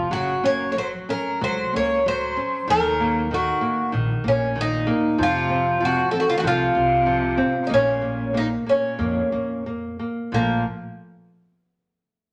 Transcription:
Already playing: F4
0.10 F#1 C#3 F#3 F#4
0.44 A#3 C#4 C#5
0.70 A#3 C#5
0.76 F#3 C5
1.09 F#3 C#4 A#4
1.41 C#2 F#3 C5
1.73 C#2 A#3 C#4 C#5
2.06 F#3 C5
2.37 C#4
2.67 D#2 D#3 F#3 A#4
3.00 A#3
3.31 D#3 F#4
3.61 A#3
3.92 A#1 D#3
4.24 A#1 A#2 A#3
4.28 C#4
4.56 A#2 D#3
4.61 D#4
4.87 A#3
5.18 F2 C3 F3
5.23 F4
5.50 C4
5.80 C3 F3
5.85 F#4
6.08 F3 A4
6.13 C4
6.17 D#3 F#4
6.27 C#3 F4
6.35 D#3 F#4
6.40 F3 F#4
6.44 C2 C3 F4
6.75 C2 C4
7.06 F3
7.37 C4
7.62 C3
7.67 A#2 A#3 D#4
7.71 A#1 C#4
8.01 A#3
8.33 A#2 A#3
8.37 D#4
8.66 A#2 A#3 C#4
8.99 F2 A#3
9.32 F2 A#3
9.66 A#3
9.99 A#3
10.32 A#1 A#2 F3 A#3

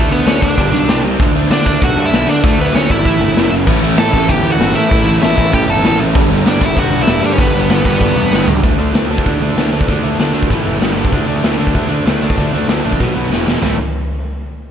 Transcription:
Already playing: D3 A3 D4 A4
0.11 D2 D3 A3 B3 D4 B4
0.26 D2 D3 A3 C#4 D4 C#5, snare, open hi-hat
0.42 D2 D3 A3 D4 D5, kick
0.58 G1 G2 D3 G3, kick, open hi-hat
0.72 B1 G2 D3 G3
0.88 C2 C3 G3 C4, snare, open hi-hat
1.03 C2 C3 G3 C4
1.20 D2 D3 A3 D4, kick, open hi-hat
1.35 D2 D3 A3 D4
1.50 D3 A3 D4 D5, snare, open hi-hat
1.65 D2 D3 A3 D4, kick
1.82 B1 D3 A3 D4 F#4 F#5, kick, open hi-hat
1.97 G2 D3 A3 D4
2.06 E4 E5
2.13 B1 D3 A3 D4, snare, open hi-hat
2.27 D3 A3 D4 D5
2.43 D2 D3 A3 D4 A4, kick, open hi-hat
2.59 D2 D3 A3 B3 D4 B4
2.73 D2 D3 A3 C#4 D4 C#5, snare, open hi-hat
2.90 G#1 D3 A3 D4 E4 E5, kick
3.04 A1 A2 E3 A3, kick, open hi-hat
3.20 G1 A2 E3 A3
3.36 F#1 F#2 C#3 F#3, snare, open hi-hat
3.51 F#1 F#2 C#3 F#3
3.67 A1 A2 E3 A3 C#4 E4, kick, crash
3.82 A1 A2 E3 A3
3.97 A2 E3 A3 A4 A5, snare, open hi-hat
4.13 A1 A2 E3 A3 C#4 E4, kick
4.28 G1 A2 E3 A3 G4 G5, kick, open hi-hat
4.43 D2 A2 E3 A3
4.52 F#4 F#5
4.59 G1 A2 E3 A3, snare, open hi-hat
4.75 A2 E3 A3 E4 E5
4.91 A1 A2 E3 A3 C#4 E4, kick, open hi-hat
5.06 A1 A2 E3 A3
5.22 A1 A2 E3 A3 E4 E5, snare, open hi-hat
5.37 A1 A2 E3 A3 C#4 E4, kick
5.52 A1 A2 E3 A3 G4 G5, kick, open hi-hat
5.68 G1 A2 E3 A3 A4 A5
5.83 A1 A2 E3 A3, snare, open hi-hat
6.00 A1 A2 E3 A3
6.15 G1 G2 D3 G3 B3 D4, kick, open hi-hat
6.30 G1 G2 D3 G3
6.45 G2 D3 G3 D4, snare, open hi-hat
6.51 D5
6.60 G1 G2 D3 G3 B3 D4, kick
6.64 E4 E5
6.76 E1 G2 D3 G3 F#4 F#5, kick, open hi-hat
6.92 B1 G2 D3 G3
7.02 E4 E5
7.07 E1 G2 D3 G3, snare, open hi-hat
7.22 G2 D3 G3 D4 D5
7.33 C#4 C#5
7.38 G1 G2 D3 G3 B3 D4 B4, kick, open hi-hat
7.54 G1 G2 D3 G3
7.69 G1 G2 D3 G3, snare, open hi-hat
7.84 G1 G2 D3 G3 B3 D4 B4, kick
8.00 G1 G2 D3 G3, kick, open hi-hat
8.16 E1 G2 D3 G3
8.31 G1 G2 D3 G3, snare
8.47 C#2 G2 D3 G3, floor tom
8.63 D2 D3 A3 D4, kick, open hi-hat
8.78 D2 D3 A3 D4
8.93 D2 D3 A3 D4, snare, open hi-hat
9.09 D2 D3 A3 D4
9.18 kick
9.25 D2 D3 A3 D4, kick, open hi-hat
9.41 D2 D3 A3 D4
9.57 D2 D3 A3 D4, snare, open hi-hat
9.72 D2 D3 A3 D4
9.81 kick
9.88 D2 D3 A3 D4, kick, open hi-hat
10.04 D2 D3 A3 D4
10.19 D2 D3 A3 D4, snare, open hi-hat
10.33 D2 D3 A3 D4
10.43 kick
10.50 A1 A2 E3 A3, kick, open hi-hat
10.64 F#1 A2 E3 A3
10.79 G1 G2 D3 G3, snare, open hi-hat
10.96 G2 D3 G3
11.05 kick
11.12 D2 D3 A3 D4, kick, open hi-hat
11.27 D2 D3 A3 D4
11.43 D2 D3 A3 D4, snare, open hi-hat
11.58 D2 D3 A3 D4
11.67 kick
11.74 D2 D3 A3 D4, kick, open hi-hat
11.88 D2 D3 A3 D4
12.05 D2 D3 A3 D4, snare, open hi-hat
12.21 D2 D3 A3 D4
12.30 kick
12.38 D2 D3 A3 D4, kick, open hi-hat
12.53 D2 D3 A3 D4
12.68 D2 D3 A3 D4, snare, open hi-hat
12.84 A#1 D3 A3 D4
12.92 kick
12.99 B1 B2 F#3 B3, kick, open hi-hat
13.15 B1 B2 F#3 B3
13.30 E1 E2 B2 E3, snare
13.47 E2 B2 E3, snare
13.62 A1 A2 E3 A3, snare, floor tom, crash

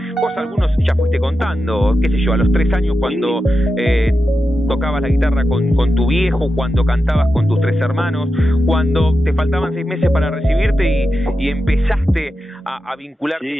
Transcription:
Already playing: F#3 A#3 C#4 A#4
0.17 F#5
0.37 A#3
0.57 G#1 F#3 B3 D#4 G#4 D#5
0.78 D#2
0.99 B4
1.40 clap
1.81 G#1
2.42 G#1
3.05 clap
3.45 G#1 C#5
3.66 D#5
3.86 A#1 E3 A#3 C#4 E5
4.07 A#1
4.28 C#5
4.69 clap
5.10 A#1
5.51 A#2
5.71 A#1
6.34 clap
6.74 A#1
7.15 C#2 B3 G#4 E5
7.36 G#2
7.56 B4
7.98 clap
8.38 C#2
9.00 C#2
9.62 clap
10.02 C#2 C#5
10.24 D#5
10.44 F#1 F#3 A#3 A#4 E5
10.64 F#1
10.85 C#5
11.27 clap
11.67 F#1
11.98 F#2
12.08 kick, snare

